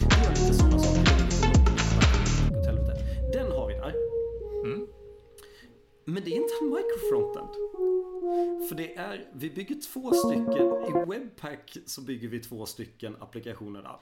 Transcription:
Already playing: G#4
0.12 F#4, kick, snare, clap, closed hi-hat, shaker
0.24 D#1, closed hi-hat
0.35 D#1, open hi-hat, shaker
0.47 D#1, closed hi-hat
0.59 D#4 F4, kick, closed hi-hat, shaker
0.71 F1 F3, closed hi-hat
0.83 F1 F3, snare, open hi-hat, shaker
0.95 F1 F3, snare, closed hi-hat
1.07 F4, kick, snare, clap, closed hi-hat, shaker
1.19 F1 F3, closed hi-hat
1.31 F1 F3, open hi-hat, shaker
1.43 F1 A4, cross-stick, closed hi-hat
1.55 kick, closed hi-hat, shaker
1.66 A1, cross-stick, snare, closed hi-hat
1.78 A1, clap, open hi-hat, shaker
1.90 A1, snare, closed hi-hat
2.02 kick, snare, clap, closed hi-hat, shaker
2.14 D#1, cross-stick, closed hi-hat
2.26 D#1, snare, open hi-hat, shaker
2.38 D#1, snare, closed hi-hat
2.50 C#5, crash, impact
3.21 C5
3.93 A#4
4.40 G#4
6.31 A#4
7.02 G#4
7.74 F#4
8.21 F4
10.12 F4 C#5
10.24 A#3
10.35 A#3
10.47 A#3
10.59 F4
10.71 A#3
10.83 A#3 C5
10.95 F4

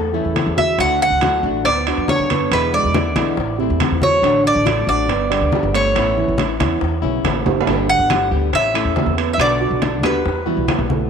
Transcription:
Already playing: E2 A4
0.13 E3 A3 C#4 E4, high conga
0.25 E2
0.35 E3 A3 C#4 E4, high bongo, low bongo, high conga, high timbale
0.46 E2
0.57 F#3 F#4 E5, high bongo, high conga
0.78 D2 D3 A3 D4 F#4 F#5, high bongo, high conga, high timbale
1.01 F#5, high conga
1.10 D2
1.21 D3 F#3 A3 D4 F#4, high bongo, high conga, high timbale
1.43 A1 A3 D4 F#4, high conga
1.65 D2 B3 B4 D5, muted nylon-string guitar stroke, high bongo, high conga, high timbale
1.87 B3 D4 F#4 D5, high conga, high timbale
1.97 F#2
2.08 D3 B3 D4 F#4 C#5, high bongo, low bongo, high conga
2.19 F#2
2.30 B3 B4, high conga, high timbale
2.51 E2 B2 D3 G#3 B3 E4 B4, high bongo, high conga, high timbale
2.73 G#3 G#4 D5, high bongo, high conga
2.84 E2
2.94 D3 G#3 B3 D4 E4 D5, high bongo, high conga, high timbale
3.16 B1 D3 E3 G#3 B3 E4, high conga, high timbale
3.37 A1, muted nylon-string guitar stroke, high bongo, high conga
3.58 C3 C4 E4, high conga
3.63 A3
3.70 E2
3.80 E3 A3 C4 E4, high bongo, low bongo, high conga, high timbale
3.91 E2
4.02 F#3 F#4 C#5, high bongo, high conga
4.22 A1 D3 A3 D4 F#4, high bongo, high conga, high timbale
4.45 D5, high conga
4.55 A1
4.65 D3 F#3 A3 D4 F#4, high bongo, high conga, high timbale
4.87 A1 A3 D4 F#4 D5, high conga
5.08 G1 B3 B4, muted nylon-string guitar stroke, high bongo, high conga, high timbale
5.30 D3 G3 B3 D4 G4 D5, high conga, high timbale
5.41 D2
5.52 D3 G3 B3 G4, high bongo, low bongo, high conga, low timbale
5.63 G1
5.74 A3 A4 C#5, high timbale
5.95 A1 E3 B3 C#4 E4, high bongo, high conga, high timbale
6.17 E3 E4, high bongo, high conga
6.28 A1
6.38 E3 B3 C#4 E4 C#5, high bongo, high conga, high timbale
6.59 E2 E3 B3 C#4 E4, high bongo, high conga, high timbale
6.81 E2, muted nylon-string guitar stroke, high bongo, high conga
7.02 B1 C#3 B3 C#4 E4, high conga
7.24 A1 E3 B3 C#4 E4, high bongo, low bongo, high conga, high timbale, low timbale
7.46 G1 G3 G4, high bongo, high conga, high timbale
7.61 low timbale
7.66 G1 B2 D3 G3 B3 D4 G4, high bongo, high conga, high timbale
7.89 F#5, high conga
7.99 G1
8.10 D3 G3 B3 G4, high bongo, high conga, high timbale, claves
8.31 D2 D3 G3 B3 G4, high conga
8.53 A1 C#4 C#5 E5, muted nylon-string guitar stroke, high bongo, high conga, high timbale
8.74 A3 C#4 E4 E5, high conga, high timbale, claves
8.85 E2
8.96 A3 C#4 E4, high bongo, low bongo, high conga, low timbale
9.06 E2
9.17 B3 B4, high timbale
9.33 E5
9.38 B1 B2 D3 B3 D4 F#4 D5, high bongo, high conga, high timbale, claves
9.60 F#3 F#4, high bongo, high conga
9.71 B1
9.81 D3 B3 D4 F#4 D5, high bongo, high conga, high timbale
10.03 D#2 D3 G3 B3 D4 F#4 G4 B4, high bongo, high conga, high timbale, claves
10.25 E2, muted nylon-string guitar stroke, high bongo, high conga
10.46 E3 G3 B3 E4 F#4, high conga
10.57 B1
10.67 E3 G3 B3 F#4, high bongo, low bongo, high conga, high timbale, low timbale, claves
10.79 B1
10.90 A3 A4, high bongo, high conga

